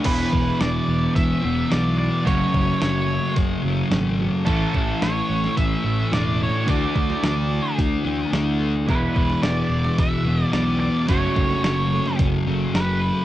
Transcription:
<<
  \new Staff \with { instrumentName = "Lead electric guitar" } { \time 4/4 \key e \mixolydian \tempo 4 = 109 b'4 d''4 e''4 d''8 d''8 | cis''4 cis''4 r2 | a'4 cis''4 e''4 d''8 cis''8 | d''4 d''4 r2 |
b'4 d''4 e''4 d''8 d''8 | cis''4 cis''4 r4 b'4 | }
  \new Staff \with { instrumentName = "Overdriven electric guitar" } { \time 4/4 \key e \mixolydian <e b e' gis' b'>1 | <fis a cis' fis'>1 | <a, e a cis' e'>1 | <d a d' fis'>1 |
<e gis b e'>1 | <fis a cis' fis'>1 | }
  \new Staff \with { instrumentName = "Clean electric guitar" } { \clef bass \time 4/4 \key e \mixolydian e8 b8 e8 b8 e'8 e8 b8 e8 | fis8 a8 fis8 a8 cis'8 fis8 a8 fis8 | e8 a8 e8 a8 cis'8 e8 a8 e8 | e8 a8 e8 a8 e'8 e8 a8 e8 |
e8 b8 e8 b8 e'8 e8 b8 e8 | fis8 a8 fis8 a8 cis'8 fis8 a8 fis8 | }
  \new Staff \with { instrumentName = "Distorted electric guitar" } { \clef bass \time 4/4 \key e \mixolydian <e, b, e>2~ <e, b, e>8 <e, b, e>8 <e, b, e>4 | <fis, cis fis>2~ <fis, cis fis>8 <fis, cis fis>8 <fis, cis fis>4 | <a, e a>2~ <a, e a>8 <a, e a>8 <a, e a>4 | <d a d'>2~ <d a d'>8 <d a d'>8 <d a d'>4 |
<e, b, e>2~ <e, b, e>8 <e, b, e>8 <e, b, e>4 | <fis, cis fis>2~ <fis, cis fis>8 <fis, cis fis>8 <fis, cis fis>4 | }
  \new Staff \with { instrumentName = "Fingered electric bass" } { \clef bass \time 4/4 \key e \mixolydian e,,8 e,,8 e,,8 e,,8 e,,8 e,,8 b,,4 | fis,,8 fis,,8 fis,,4 fis,,8 fis,,8 gis,,4 | a,,8 a,,8 a,,8 a,,8 a,,8 a,,8 e,,4 | d,8 d,8 d,4 d,8 d,8 d,4 |
e,,8 e,,8 e,,8 e,,8 e,,8 e,,8 b,,4 | fis,,8 fis,,8 fis,,4 fis,,8 fis,,8 fis,,4 | }
  \new DrumStaff \with { instrumentName = "Drums" } \drummode { \time 4/4 <cymc hho bd>8 bd8 <hho sn>4 <hho bd>4 <hho sn>4 | <hho bd>8 bd8 <hho sn>4 <hho bd>4 <hho sn>4 | <hho bd>8 bd8 <hho sn>8. sn16 <hho bd>4 <hho sn>4 | <hho bd>8 bd16 sn16 <hho sn>4 <hho bd>4 <hho sn>4 |
<hho bd>8 bd16 sn16 <hho sn>8. sn16 <hho bd>4 <hho sn>4 | <hho bd>8 bd16 sn16 <hho sn>8. sn16 <hho bd>4 <hho sn>4 | }
>>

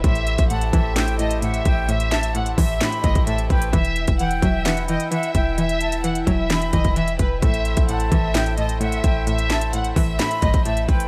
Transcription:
<<
  \new Staff \with { instrumentName = "Flute" } { \time 4/4 \key a \dorian \tempo 4 = 130 r4 a''4 g''8 a''8 fis''8 g''8 | r8 a''8 r4 b''4 a''8 g''8 | r4 g''4 fis''8 g''8 fis''8 g''8 | r8 a''8 r4 b''4 r4 |
r4 a''4 g''8 a''8 fis''8 g''8 | r8 a''8 r4 b''4 a''8 g''8 | }
  \new Staff \with { instrumentName = "Violin section" } { \time 4/4 \key a \dorian e''4 fis''8 e''4 dis''8 e''4 | e''4 fis''8 e''4 dis''8 e''8 b'8 | e''4 fis''8 e''4 dis''8 e''4 | e''4 fis''8 e''4 dis''8 e''8 b'8 |
e''4 fis''8 e''4 dis''8 e''4 | e''4 fis''8 e''4 dis''8 e''8 b'8 | }
  \new Staff \with { instrumentName = "Harmonium" } { \time 4/4 \key a \dorian << { <a g' c''>1~ | <a g' c''>1 | <e g''>1~ | <e g''>1 |
<a c''>1~ | <a c''>1 | } \\ { e'1~ | e'1~ | e'1~ | e'1~ |
e'1~ | e'1 | } >> }
  \new Staff \with { instrumentName = "Synth pluck" } { \clef bass \time 4/4 \key a \dorian a,4 a,8 e8 a,8 a,8 a,4 | a,4 a,8 e8 a,8 a,8 a,4 | e4 e8 fis8 e8 e8 e4 | e4 e8 fis8 e8 e8 e4 |
a,4 a,8 e8 a,8 a,8 a,4 | a,4 a,8 e8 a,8 a,8 a,4 | }
  \new Staff \with { instrumentName = "808-style bass" } { \clef bass \time 4/4 \key a \dorian a,,8. a,,8. a,,2 a,,8~ | a,,4. a,,8 r8 g,,16 a,,8. a,,8 | e,,8. e,,8. e,,4~ e,,16 r8. e,,8~ | e,,4. e,,4 e,,16 e,,8. e,,8 |
a,,8. a,,8. a,,2 a,,8~ | a,,4. a,,8 r8 g,,16 a,,8. a,,8 | }
  \new DrumStaff \with { instrumentName = "Drums" } \drummode { \time 4/4 <hh bd>16 hh16 hh16 <hh bd>16 hh16 hh16 <hh bd>8 <hc hh sn>16 hh16 hh16 hh16 hh16 hh16 <hh bd>8 | hh16 hh16 <hc hh sn>16 hh16 hh16 hh16 <hho bd>8 <hc hh sn>16 hh16 <hh bd>16 <hh bd>16 hh16 hh16 <hh bd>16 hh16 | <hh bd>16 hh16 hh16 <hh bd>16 hh16 hh16 <hh bd>8 <hc hh sn>16 hh16 hh16 hh16 hh16 hh16 <hh bd>8 | hh16 hh16 hh16 hh16 hh16 hh16 <hh bd>8 <hc hh sn>16 hh16 <hh bd>16 <hh bd>16 hh16 hh16 <hh bd>8 |
<hh bd>16 hh16 hh16 <hh bd>16 hh16 hh16 <hh bd>8 <hc hh sn>16 hh16 hh16 hh16 hh16 hh16 <hh bd>8 | hh16 hh16 <hc hh sn>16 hh16 hh16 hh16 <hho bd>8 <hc hh sn>16 hh16 <hh bd>16 <hh bd>16 hh16 hh16 <hh bd>16 hh16 | }
>>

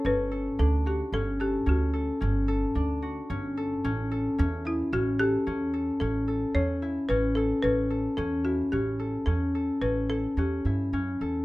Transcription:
<<
  \new Staff \with { instrumentName = "Marimba" } { \time 7/4 \key a \mixolydian \tempo 4 = 110 b'4 a'8 g'8 a'8 g'8 fis'2. r4 | r4. e'8 fis'8 g'4. a'4 cis''4 b'8 a'8 | b'4 a'8 fis'8 g'4 a'4 b'8 a'8 g'4. r8 | }
  \new Staff \with { instrumentName = "Harp" } { \time 7/4 \key a \mixolydian cis'8 a'8 d'8 fis'8 cis'8 a'8 cis'8 a'8 cis'8 a'8 d'8 fis'8 cis'8 a'8 | cis'8 a'8 cis'8 e'8 cis'8 a'8 cis'8 a'8 cis'8 a'8 cis'8 e'8 cis'8 a'8 | cis'8 a'8 cis'8 e'8 cis'8 a'8 cis'8 a'8 cis'8 a'8 cis'8 e'8 cis'8 a'8 | }
  \new Staff \with { instrumentName = "Upright bass" } { \clef bass \time 7/4 \key a \mixolydian g,,4 d,4 g,,4 d,4 g,,4 d,4 g,,4 | a,,4 e,4 a,,4 e,4 a,,4 e,4 a,,4 | a,,4 e,4 a,,4 e,4 a,,4 e,8 g,8 fis,8 e,8 | }
>>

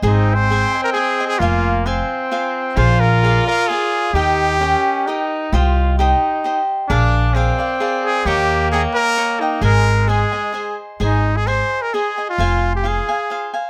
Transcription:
<<
  \new Staff \with { instrumentName = "Cavaquinho" } { \time 3/4 \key aes \major \tempo 4 = 131 <aes' c'' ees'' aes''>4 <aes' c'' ees'' aes''>8 <c'' ees'' aes''>8 <aes' c'' ees'' aes''>8 <c'' ees'' aes''>8 | <f' c'' f'' aes''>4 <f' c'' f'' aes''>4 <f' c'' f'' aes''>4 | <aes' bes' d'' f''>4 <aes' bes' d'' f''>8 <bes' d'' f''>8 <aes' bes' d'' f''>4 | <g' bes' ees'' g''>4 <g' bes' ees'' g''>4 <g' bes' ees'' g''>4 |
<g' c'' ees'' g''>4 <g' c'' ees'' g''>4 <g' c'' ees'' g''>4 | <aes' bes' d'' f''>4 <aes' bes' d'' f''>8 <bes' d'' f''>8 <aes' bes' d'' f''>4 | <des'' ees'' g'' bes''>4 <des'' ees'' g'' bes''>4 <des'' ees'' g'' bes''>8 <ees'' g'' bes''>8 | <aes' c'' ees'' aes''>4 <aes' c'' ees'' aes''>8 <c'' ees'' aes''>8 <aes' c'' ees'' aes''>4 |
<aes' c'' ees'' aes''>4 <aes' c'' ees'' aes''>4 <aes' c'' ees'' aes''>8 <c'' ees'' aes''>8 | <f' c'' f'' aes''>4 <f' c'' f'' aes''>8 <c'' f'' aes''>8 <f' c'' f'' aes''>8 <c'' f'' aes''>8 | }
  \new Staff \with { instrumentName = "Trumpet" } { \time 3/4 \key aes \major \tuplet 3/2 { ees'4 c''8~ } c''8. bes'16 aes'8. aes'16 | f'4 r2 | c''8 bes'4 bes'8 aes'4 | g'2~ g'8 r8 |
r2. | r2 r8 aes'8 | g'4 aes'8 bes'4 ees'8 | bes'4 aes'4. r8 |
ees'8. aes'16 c''8. bes'16 aes'8. f'16~ | f'8. g'16 aes'4. r8 | }
  \new Staff \with { instrumentName = "Trumpet" } { \time 3/4 \key aes \major c'2. | bes4 c'2 | f'2. | ees'4 des'4 ees'4 |
f'4 ees'4. r8 | d'4 c'2 | bes2. | aes2~ aes8 r8 |
r2. | r2. | }
  \new Staff \with { instrumentName = "Upright bass" } { \clef bass \time 3/4 \key aes \major aes,,2 r4 | f,,2 r4 | bes,,2 r4 | ees,2 r4 |
c,2 r4 | bes,,2 r4 | ees,2 r4 | aes,,2 r4 |
aes,,2 r4 | f,,2 r4 | }
>>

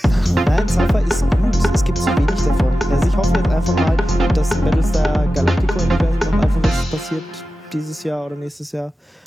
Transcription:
<<
  \new Staff \with { instrumentName = "Analog polysynth" } { \time 4/4 \key c \phrygian \tempo 4 = 141 r8. <f c' f'>16 r8. <f c' f'>16 r2 | r8. <f c' f'>16 r2. | r8. <f c' f'>16 r8. <f c' f'>16 r2 | r8. <f c' f'>16 r8. <f c' f'>16 r4. <f c' f'>8 |
r1 | }
  \new Staff \with { instrumentName = "Synth drone" } { \time 4/4 \key c \phrygian <f f'>1~ | <f f'>1~ | <f f'>1~ | <f f'>1 |
r1 | }
  \new Staff \with { instrumentName = "Synth arpeggio sound" } { \clef bass \time 4/4 \key c \phrygian f16 f16 r16 des'16 r16 aes16 f16 des'16 f16 f16 r16 des'16 r16 aes16 f16 des'16 | f16 f16 r16 des'16 r16 aes16 f16 des'16 f16 f16 r16 des'16 r16 aes16 f16 des'16 | f16 f16 r16 des'16 r16 aes16 f16 des'16 f16 f16 r16 des'16 r16 aes16 f16 des'16 | f16 f16 r16 des'16 r16 aes16 f16 des'16 f16 f16 r16 aes16 r16 f16 f8 |
r1 | }
  \new Staff \with { instrumentName = "Detuned saw bass" } { \clef bass \time 4/4 \key c \phrygian r16 f,,16 f,8 r8 f,,8 r8 f,,8 r8 f,,8 | r16 f,,16 f,8 r8 f,,8 r8 f,,8 r8 f,,8 | r16 f,,16 f,8 r8 f,,8 r8 f,,8 r8 f,,8 | r16 f,,16 f,8 r8 f,,8 r8 f,,8 r8 f,,8 |
r1 | }
  \new DrumStaff \with { instrumentName = "Drums" } \drummode { \time 4/4 bd8 hho8 bd16 ss16 hho8 bd8 <hho ss>8 bd8 hho16 ss16 | bd8 hho8 bd16 <hho ss>16 hho8 bd8 <hho ss>8 bd8 hho16 ss16 | bd8 hho8 bd16 ss16 hho8 bd8 <hho ss>8 bd8 hho16 ss16 | bd8 hho16 ss16 bd16 <hho ss>16 hho8 bd8 <hho ss>8 bd8 <cymc bd>8 |
r4 r4 r4 r4 | }
>>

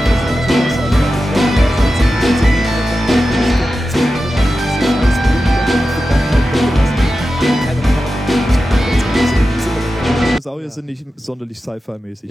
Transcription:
<<
  \new Staff \with { instrumentName = "Lead electric guitar" } { \time 4/4 \key e \minor \tempo 4 = 138 e''2~ e''8 r8 b'8 d''8 | e''8 a''4 b''8 a''2 | r4. d''8 e''8 g''8 e''8 g''8~ | g''8 g''2. r8 |
<e'' a''>8 <b' g''>8 b''8 r2 r8 | <e'' a''>8 <b' g''>8 b''8 r2 b''8 | }
  \new Staff \with { instrumentName = "Tonewheel organ" } { \time 4/4 \key e \minor << { <g e' b'>2 <g d' d''>4. <g e' b'>8~ | <g e' b'>4. <a e' e''>4. <b g' e''>4 | <b g' e''>2 <d' g' g''>4. <e' b' g''>8~ | <e' b' g''>1~ |
<e' b' g''>2 <d' g' g''>4. <b g' e''>8~ | <b g' e''>4. <a e' e''>4. <g e' b'>4 | } \\ { r1 | r1 | <a b c' d' e' f' g' a' b' c'' d''>8 r2. r8 | r1 |
r1 | r1 | } >> }
  \new Staff \with { instrumentName = "Overdriven electric guitar" } { \clef bass \time 4/4 \key e \minor <e, b, e>8 <e, b,>8 <d a d'>8 <e, b,>8 <g, d g>4. <e, b, e>8~ | <e, b, e>8 <a, e a>8 <e, b, e>8 <a, e a>4. <e, b, e>8 <a, e a>8 | <e, b, e>8 <e, b,>8 <d a d'>8 <e, b,>8 <g, d g>4. <e, b, e>8~ | <e, b, e>8 <a, e a>8 <e, b, e>4 <d a d'>8 <e, b, e>4 <d a d'>8 |
<e, b, e>8 <e, b,>8 <d a d'>8 <e, b,>8 <g, d g>4. <e, b, e>8~ | <e, b, e>8 <a, e a>8 <e, b, e>8 <a, e a>4. <e, b, e>8 <a, e a>8 | }
  \new Staff \with { instrumentName = "Fingered electric bass" } { \clef bass \time 4/4 \key e \minor e,,8 e,,8 d,8 e,,8 g,,4. e,,8~ | e,,8 a,,8 e,,8 a,,4. e,,8 a,,8 | e,,8 e,,8 d,8 e,,8 g,,4. e,,8~ | e,,8 a,,8 e,,4 d,8 e,,4 d,8 |
e,,8 e,,8 d,8 e,,8 g,,4. e,,8~ | e,,8 a,,8 e,,8 a,,4. e,,8 a,,8 | }
  \new DrumStaff \with { instrumentName = "Drums" } \drummode { \time 4/4 <hho bd>8 hho8 <hho sn>8 hho16 sn16 <hho bd>8 hho8 <hho sn>8 <hho bd>8 | <hho bd>8 <hho bd>8 <hho sn>8 <hho bd>16 sn16 hho8 hho8 <hho sn>8 sn16 sn16 | <cymc bd>8 hho8 <hho sn>8 hho16 sn16 <hho bd>8 hho8 <hho sn>8 <hho bd>8 | <hho bd>8 <hho bd>8 <hho sn>8 hho8 <hho bd>8 <hho bd>8 <hho sn>8 <hho bd>8 |
<hho bd>8 hho8 <hho sn>8 hho8 <hho bd>8 hho8 <hho sn>8 <hho bd>8 | <hho bd>8 <hho bd>8 <hho sn>8 <hho bd>16 sn16 hho8 hho8 sn16 sn16 sn8 | }
>>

